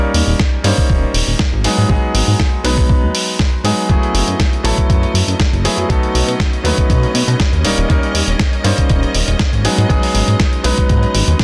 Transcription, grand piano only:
Already playing: G3 A#3 C#4 D#4 A#4
0.64 G3 A#3 C#4 D#4 C5
1.64 F#3 G#3 B3 D#4 G#4
1.89 F#3 G#3 B3 D#4 G#4
2.64 F#3 G#3 B3 D#4 B4
3.64 F#3 G#3 B3 D#4 G#4
3.89 F#3 A3 B3 E4 G#4
4.63 F#3 A3 B3 E4 A4
5.64 F#3 A3 B3 E4 G#4
5.89 F#3 A3 B3 D#4 A4
6.64 F#3 A3 B3 D#4 B4
7.64 G3 A#3 C#4 D#4 A#4
7.89 G3 A#3 C#4 D#4 A#4
8.64 G3 A#3 C#4 D#4 C5
9.64 F#3 G#3 B3 D#4 G#4
9.89 F#3 G#3 B3 D#4 G#4
10.63 F#3 G#3 B3 D#4 B4

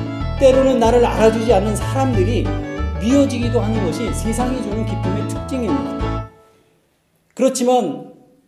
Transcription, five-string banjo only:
Already playing: A3 C#4
0.06 E4
0.20 A4
0.38 C#4
0.53 E4
0.70 A3
0.85 C#4
1.02 A3
1.17 E4
1.34 A3
1.49 E4
1.66 A4
1.81 E4
1.98 A3
2.13 G4
2.31 B3
2.45 D4
2.63 G4
2.78 A4
2.95 D4
3.10 G4
3.27 B3
3.42 E4
3.60 A3
3.75 C#4
3.92 E4
4.07 A4
4.24 C#4
4.39 E4
4.57 A3
4.71 A3
4.89 C#4
5.04 E4
5.21 A4
5.36 E4
5.54 A3
5.68 C#4
5.85 E4
6.00 A3 C#4 E4
6.06 A4

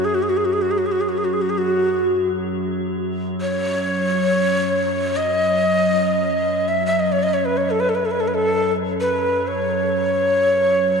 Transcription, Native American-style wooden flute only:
0.05 G#4
0.15 F#4
0.23 G#4
0.29 F#4
0.37 G#4
0.45 F#4
0.53 G#4
0.62 F#4
0.71 G#4
0.78 F#4
0.86 G#4
0.92 F#4
1.01 G#4
1.09 F#4
1.18 G#4
1.25 F#4
1.33 G#4
1.42 F#4
1.50 G#4
1.58 F#4
3.41 C#5
5.16 D#5
6.68 E5
6.86 E5
7.00 D#5
7.12 C#5
7.23 D#5
7.34 C#5
7.45 B4
7.57 C#5
7.70 A4
7.80 B4
7.89 A4
7.95 B4
8.05 A4
8.11 B4
8.20 A4
8.28 B4
8.35 A4
9.01 B4
9.48 C#5

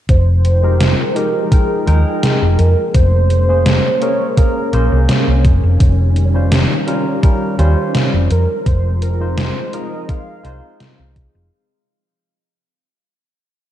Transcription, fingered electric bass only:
0.09 F1
1.87 D#2
2.42 F1
2.59 F2
2.95 F1
4.73 A#1
4.92 C2
5.28 C2
5.45 F1
5.63 F1
5.80 F1
7.59 D#2
8.14 F1
8.30 F2
8.66 F1
10.45 C2
10.99 C2
11.35 F1

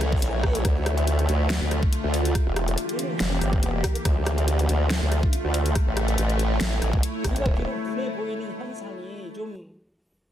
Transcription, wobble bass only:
Already playing: C#2
0.22 A#1
0.65 D2
1.29 D2
1.61 D2
2.04 D2
2.46 E1
3.20 F1
3.41 G1
3.63 E1
4.05 D2
4.69 D2
5.02 D2
5.44 D2
5.87 A1
6.18 A1
6.61 A1
6.82 A1
7.24 A1
7.46 D1

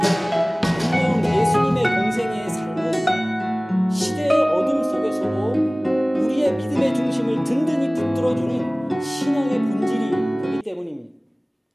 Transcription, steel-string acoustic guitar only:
1.84 A2 F#4
2.16 A3
2.47 E3
2.77 E4
2.93 F#4
3.09 A2 F#4
3.40 A3
3.69 F#3
4.00 G#2 F#4
4.31 D#4
4.60 C4
4.93 F#4
5.22 G#2 F#4
5.54 D#4
5.84 C4 F#4
6.15 D#4
6.45 G#2 F#4
6.75 C#3 E3 B3 C#4 E4
7.06 B3
7.36 E3
7.67 E4
7.97 G#2 C#4
8.28 B2
8.59 C#3
8.90 D3 F#4
9.21 C#4
9.51 A3
9.82 F#4
10.12 A2 F#4
10.43 C#4

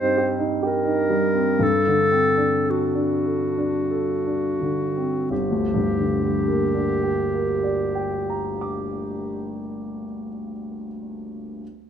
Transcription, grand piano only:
Already playing: G2 G3 C4 D#4 G4
0.17 G4
0.39 D#4
0.63 G4
0.85 D#4
1.10 G3
1.35 C4
1.59 G2
1.87 D3
2.11 C4
2.38 D4
2.66 A4
2.95 D4
3.25 A4
3.58 D4
3.90 A4
4.26 D4
4.60 D3
4.97 C4
5.30 G1
5.51 D2
5.74 G2
5.98 D3
6.22 G3
6.48 A#3
6.74 D4
7.03 G4
7.33 A#4
7.63 D5
7.95 G5
8.30 A#5
8.61 D6

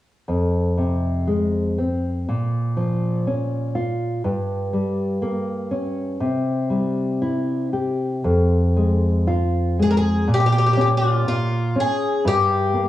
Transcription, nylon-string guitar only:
0.28 F2
0.78 C3
1.27 G#3
1.78 C4
2.29 A#2
2.77 F3
3.27 C#4
3.75 F4
4.24 G2
4.73 G3
5.22 A#3
5.71 C#4
6.20 C3
6.70 G3
7.22 E4
7.73 G4
8.24 F2
8.76 G#3
9.27 F4
9.79 G#3
10.27 A#2
10.77 C#4
11.27 A#2
11.76 C#4
12.25 G2
12.73 A#3

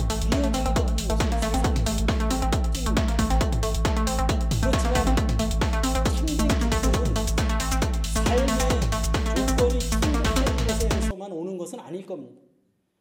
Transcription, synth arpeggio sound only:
0.10 A3
0.32 A3
0.44 A3
0.54 C4
0.66 C4
0.76 A3
1.10 A3
1.20 A3
1.32 A#3
1.42 A3
1.54 C4
1.64 A3
1.86 A3
2.08 A3
2.20 A3
2.30 C4
2.42 C4
2.52 A3
2.86 A3
2.97 A3
3.08 A#3
3.19 A3
3.30 C4
3.41 A3
3.63 A3
3.85 A3
3.96 A3
4.07 C4
4.18 C4
4.29 A3
4.63 A3
4.73 A3
4.85 A#3
4.95 A3
5.07 C4
5.17 A3
5.39 A3
5.61 A3
5.73 A3
5.83 C4
5.95 C4
6.05 A3
6.39 A3
6.50 A3
6.61 A#3
6.72 A3
6.83 C4
6.94 A3
7.16 A3
7.38 A3
7.49 A3
7.60 C4
7.71 C4
7.82 A3
8.16 A3
8.26 A3
8.38 A#3
8.48 A3
8.60 C4
8.70 A3
8.92 A3
9.14 A3
9.26 A3
9.36 C4
9.48 C4
9.58 A3
9.92 A3
10.02 A3
10.14 A#3
10.25 A3
10.36 C4
10.47 A3
10.69 A3
10.91 A3
11.02 A3

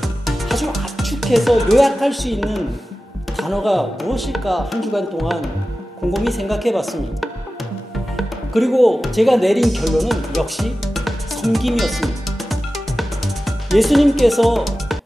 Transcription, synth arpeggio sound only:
0.03 G3
0.27 D4
0.51 G4
0.75 G3
0.99 G3
1.23 G3
1.47 D4
1.71 G4
1.95 G3
2.19 G3
2.43 D4
2.67 G4
2.91 G3
3.15 G3
3.39 G3
3.63 D4
3.87 G4
4.11 G3
4.35 G3
4.59 G3
4.83 D4
5.07 G4
5.31 G3
5.55 G3
5.79 G3
6.03 D4
6.27 G4
6.51 G3
6.75 G3
6.99 G3
7.23 D4
7.47 G4
7.71 G3
7.95 G3
8.19 G3
8.43 D4
8.67 G4
8.91 A#3
9.63 G3
9.87 G3
10.11 D4
10.35 G4
10.59 G3
10.83 G3
11.07 G3
11.31 D4
11.55 G4
11.79 G3
12.03 G3
12.27 G3
12.51 D4
12.75 G4
12.99 G3
13.23 G3
13.47 G3
13.71 D4
13.95 G4
14.19 G3
14.43 G3
14.67 G3
14.91 D4

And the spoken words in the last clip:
아주 압축해서 요약할 수 있는 단어가 무엇일까 한 주간 동안 곰곰이 생각해 봤습니다. 그리고 제가 내린 결론은 역시 섬김이었습니다. 예수님께서